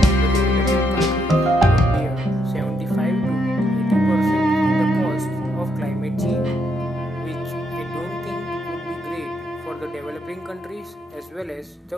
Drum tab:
HH |x-x-x-------|------------|------------|------------|
SD |------o-----|------------|------------|------------|
T1 |--------o---|------------|------------|------------|
T2 |----------o-|------------|------------|------------|
FT |-----------o|------------|------------|------------|
BD |o-----------|------------|------------|------------|

HH |------------|
SD |------------|
T1 |------------|
T2 |------------|
FT |------------|
BD |------------|